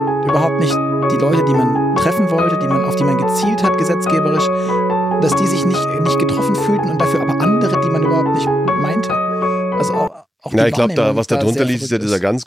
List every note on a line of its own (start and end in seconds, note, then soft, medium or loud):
0.00 0.26 C#3 loud
0.00 0.28 C#4 medium
0.00 0.29 E4 medium
0.00 0.31 G#4 loud
0.07 0.24 G#4 medium
0.07 0.24 G#5 medium
0.26 0.71 C#3 medium
0.26 0.72 C#4 medium
0.26 0.72 E4 medium
0.26 0.68 C#5 medium
0.26 0.68 C#6 loud
0.31 0.73 G#4 loud
0.70 1.01 D#5 medium
0.70 1.01 D#6 medium
0.89 0.98 C#3 medium
0.89 0.98 C#4 medium
0.89 0.99 E4 medium
0.93 1.00 G#4 medium
1.00 1.23 C#3 medium
1.00 1.24 C#4 medium
1.00 1.24 E4 medium
1.00 1.32 C#5 medium
1.00 1.31 C#6 medium
1.04 1.25 F#4 medium
1.31 1.62 C#3 medium
1.31 1.63 C#4 medium
1.31 1.63 E4 medium
1.31 1.51 B4 medium
1.31 1.50 B5 medium
1.36 1.64 G#4 medium
1.54 1.71 A4 medium
1.54 1.71 A5 medium
1.73 1.89 C#3 medium
1.73 1.90 C#4 medium
1.73 1.91 E4 medium
1.73 1.92 G#4 medium
1.73 1.92 G#5 medium
1.78 1.91 G#4 medium
1.93 2.38 F#3 medium
1.93 2.39 F#4 medium
1.93 2.40 A4 medium
1.93 2.36 C#5 medium
1.93 2.36 C#6 loud
1.98 2.41 C#5 loud
2.38 2.69 D#5 medium
2.38 2.68 D#6 loud
2.57 2.66 F#3 medium
2.57 2.66 F#4 medium
2.57 2.67 A4 medium
2.61 2.68 C#5 medium
2.69 3.27 F#3 medium
2.69 3.28 F#4 medium
2.69 3.29 A4 medium
2.69 3.00 C#5 medium
2.69 3.00 C#6 medium
2.73 3.30 C#5 medium
3.01 3.18 B4 medium
3.01 3.17 B5 medium
3.22 3.39 A4 medium
3.22 3.39 A5 medium
3.43 3.60 G#4 medium
3.43 3.59 G#5 medium
3.62 4.06 F#3 loud
3.62 4.07 F#4 medium
3.62 4.08 A4 medium
3.62 4.04 C#5 medium
3.62 4.04 C#6 loud
3.66 4.09 C#5 loud
4.06 4.37 D#5 medium
4.06 4.36 D#6 medium
4.25 4.34 F#3 medium
4.25 4.34 F#4 medium
4.25 4.35 A4 medium
4.29 4.36 C#5 medium
4.35 4.58 F#3 medium
4.35 4.59 F#4 medium
4.35 4.60 A4 medium
4.35 4.67 C#5 medium
4.35 4.67 C#6 medium
4.40 4.61 C#5 medium
4.67 4.97 F#3 medium
4.67 4.98 F#4 medium
4.67 4.99 A4 medium
4.67 4.86 B4 medium
4.67 4.85 B5 medium
4.71 5.00 C#5 medium
4.90 5.07 A4 medium
4.90 5.06 A5 medium
5.09 5.25 F#3 medium
5.09 5.26 F#4 medium
5.09 5.28 G#4 medium
5.09 5.27 A4 medium
5.09 5.28 G#5 medium
5.14 5.27 C#5 medium
5.29 5.74 C#3 loud
5.29 5.75 C#4 medium
5.29 5.76 E4 medium
5.29 5.72 C#5 medium
5.29 5.71 C#6 loud
5.34 5.76 G#4 loud
5.74 6.04 D#5 medium
5.74 6.04 D#6 medium
5.93 6.02 C#3 medium
5.93 6.03 C#4 medium
5.93 6.03 E4 medium
5.98 6.04 G#4 medium
6.04 6.63 C#3 medium
6.04 6.63 C#4 medium
6.04 6.64 E4 medium
6.04 6.35 C#5 medium
6.04 6.35 C#6 medium
6.08 6.65 G#4 medium
6.37 6.54 B4 medium
6.37 6.53 B5 medium
6.58 6.75 A4 medium
6.58 6.75 A5 medium
6.79 6.96 G#4 medium
6.79 6.95 G#5 medium
6.97 7.42 C#3 medium
6.97 7.43 C#4 loud
6.97 7.44 E4 medium
6.97 7.40 C#5 medium
6.97 7.39 C#6 loud
7.02 7.45 G#4 loud
7.42 7.72 D#5 medium
7.42 7.72 D#6 medium
7.60 7.69 C#3 medium
7.60 7.70 C#4 medium
7.60 7.71 E4 medium
7.65 7.71 G#4 medium
7.71 7.94 C#3 medium
7.71 7.95 C#4 medium
7.71 7.96 E4 medium
7.71 8.03 C#5 medium
7.71 8.03 C#6 medium
7.75 7.96 F#4 medium
8.03 8.33 C#3 medium
8.03 8.34 C#4 medium
8.03 8.35 E4 medium
8.03 8.22 B4 medium
8.03 8.21 B5 medium
8.07 8.35 G#4 medium
8.26 8.43 A4 medium
8.26 8.42 A5 medium
8.44 8.60 C#3 medium
8.44 8.61 C#4 medium
8.44 8.62 E4 medium
8.44 8.64 G#4 medium
8.44 8.63 G#5 medium
8.49 8.63 G#4 medium
8.65 9.10 F#3 medium
8.65 9.11 F#4 medium
8.65 9.11 A4 medium
8.65 9.08 C#5 medium
8.65 9.07 C#6 loud
8.69 9.12 C#5 loud
9.10 9.40 D#5 medium
9.10 9.40 D#6 loud
9.28 9.37 F#3 medium
9.28 9.38 F#4 medium
9.28 9.38 A4 medium
9.32 9.39 C#5 medium
9.40 9.99 F#3 medium
9.40 9.99 F#4 medium
9.40 10.00 A4 medium
9.40 9.71 C#5 medium
9.40 9.71 C#6 medium
9.45 10.01 C#5 medium
9.72 9.89 B4 medium
9.72 9.89 B5 medium
9.94 10.07 A4 medium
9.94 10.07 A5 medium